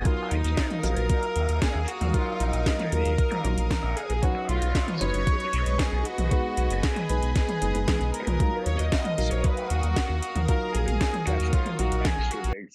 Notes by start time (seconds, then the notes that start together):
Already playing: D#6
0.05 F#3 D#4 F4 A#4 F5, kick, closed hi-hat
0.31 D#2 D#4, closed hi-hat
0.44 D#2, closed hi-hat
0.57 kick, snare, closed hi-hat
0.70 closed hi-hat, high tom
0.83 A#1 F#3 D#4 F4 A#4, closed hi-hat
0.97 A#1, closed hi-hat
1.09 kick, closed hi-hat
1.23 closed hi-hat
1.36 D#2, closed hi-hat
1.49 D#2, closed hi-hat
1.62 G#4, kick, snare, closed hi-hat
1.75 D#2
1.88 F#4, closed hi-hat
2.01 D#2, closed hi-hat, high tom
2.14 F#3 D#4 F4 A#4, kick, closed hi-hat
2.40 A#1 D#4, closed hi-hat
2.53 A#1, closed hi-hat
2.66 kick, snare, closed hi-hat
2.79 closed hi-hat, high tom
2.92 D#2 F#3 D#4 F4 A#4, closed hi-hat
3.05 D#2, closed hi-hat
3.18 kick, closed hi-hat
3.31 closed hi-hat, high tom
3.44 A#1 F#3 D#4 F4 A#4, closed hi-hat
3.58 A#1, closed hi-hat
3.71 A#4, kick, snare, closed hi-hat, high tom
3.84 A#1
3.97 G#4, closed hi-hat
4.10 A#1, closed hi-hat
4.23 F#3 C#4 D#4 F#4 B4 D#5 C#6, kick, closed hi-hat
4.49 B1 F4, closed hi-hat
4.62 B1, closed hi-hat
4.75 kick, snare, closed hi-hat
4.88 closed hi-hat, high tom
5.01 F#1 F#3 C#4 D#4 B4 C#5, closed hi-hat
5.14 F#1, closed hi-hat
5.27 kick, closed hi-hat
5.40 closed hi-hat
5.53 B1, closed hi-hat
5.66 B1, closed hi-hat
5.79 G#4, kick, snare, closed hi-hat
5.92 B1
6.05 F#4, closed hi-hat
6.18 B1, closed hi-hat, high tom
6.31 G#3 B3 D#4 B4 G#5 D#6, kick, closed hi-hat
6.57 B1, closed hi-hat
6.70 F#1, closed hi-hat
6.83 G#4, kick, snare, closed hi-hat
6.96 closed hi-hat, high tom
7.09 B1 G#3 B3 D#4 B4, closed hi-hat
7.23 B1, closed hi-hat
7.36 G#4, kick, snare, closed hi-hat
7.49 closed hi-hat, high tom
7.62 F#1 G#3 B3 D#4 B4, closed hi-hat
7.75 F#1 G#3 B3 D#4 B4, closed hi-hat
7.88 G#4, kick, snare, closed hi-hat, high tom
8.01 B1, closed hi-hat
8.14 A#4, closed hi-hat
8.27 B1, closed hi-hat, high tom
8.40 F#3 D#4 F4 A#4 F5, kick, closed hi-hat
8.66 D#2 C#5, closed hi-hat
8.79 D#2 D#5, closed hi-hat
8.92 D#5, kick, snare, closed hi-hat
9.05 closed hi-hat, high tom
9.18 A#1 F#3 D#4 A#4 F5, closed hi-hat
9.31 A#1 C#5, closed hi-hat
9.44 B4, kick, closed hi-hat
9.57 closed hi-hat
9.70 D#2 F#4, closed hi-hat
9.83 D#2, closed hi-hat
9.96 kick, snare, closed hi-hat
10.10 D#2
10.23 closed hi-hat
10.36 D#2, closed hi-hat, high tom
10.48 F#3 D#4 F4 A#4, kick, closed hi-hat
10.75 A#1 G#4, closed hi-hat
10.88 A#1, closed hi-hat
11.01 kick, snare, closed hi-hat
11.14 closed hi-hat, high tom
11.27 D#2 F#3 D#4 F4 F#4 A#4, closed hi-hat
11.40 D#2, closed hi-hat
11.53 F4, kick, closed hi-hat
11.66 closed hi-hat, high tom
11.79 A#1 F#3 D#4 F4 F#4 A#4, closed hi-hat
11.92 A#1, closed hi-hat
12.05 G#4, kick, snare, closed hi-hat, high tom
12.18 A#1
12.31 F#4, closed hi-hat
12.44 A#1, closed hi-hat